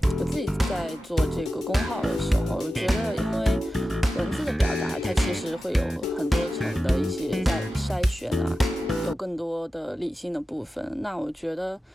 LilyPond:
<<
  \new Staff \with { instrumentName = "Tine electric piano" } { \time 4/4 \key e \dorian \tempo 4 = 105 << { r1 | r4 r16 b'16 <g' e''>16 <e' cis''>8 r4. r16 | r1 | r1 | } \\ { <d' fis' g' a'>4. r8 <d' fis' g' a'>8 <d' fis' g' a'>4 <cis' e' g' b'>8~ | <cis' e' g' b'>4 r4 <cis' e' fis' a'>8 <cis' e' fis' a'>4 r8 | <d' fis' g' a'>4. r4 <d' fis' g' a'>8 <d' fis' g' a'>8. r16 | <cis' e' fis' a'>4. r4 <cis' e' fis' a'>8 <cis' e' fis' a'>8 <d' e' g' b'>8 | } >> }
  \new Staff \with { instrumentName = "Slap bass" } { \clef bass \time 4/4 \key e \dorian e,,8. g,,16 g,,8 r8 e,,8 r8 e,16 r16 a,,16 g,,16 | a,,8 r16 a,16 e,8 a,,8 b,,16 r16 b,,16 a,,16 r16 a,,16 b,,16 d,16 | e,8. g,16 g,8 r8 e,8 r8 e16 r16 a,16 e,16 | fis,8 r16 fis16 a,8 cis,8 r8 e,8 r8 a,,8 | }
  \new DrumStaff \with { instrumentName = "Drums" } \drummode { \time 4/4 <hh bd>16 hh16 hh16 hh16 <hc bd sn>16 hh16 hh16 hh16 <hh bd>16 hh16 hh16 hh16 <hc bd sn>16 hh16 hho16 hh16 | <hh bd>16 hh16 hh16 hh16 <hc bd sn>16 hh16 hh16 hh16 <hh bd>16 hh16 hh16 hh16 <hc bd sn>16 hh16 hho16 hh16 | <cymc bd>16 hh16 hh16 hh16 <hc bd sn>16 hh16 hh16 hh16 <hh bd>16 hh16 hh16 hh16 <hc bd sn>16 hh16 hho16 hh16 | <hh bd>16 hh16 hh16 hh16 <hc bd sn>16 hh16 hh16 hh16 <hh bd>16 hh16 hh16 hh16 <hc bd sn>16 hh16 hho16 hh16 | }
>>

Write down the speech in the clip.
我自己在做这个公号的时候，我觉得因为文字的表达，它其实会有很多层的一些在筛选啊。有更多的理性的部分，那我觉得，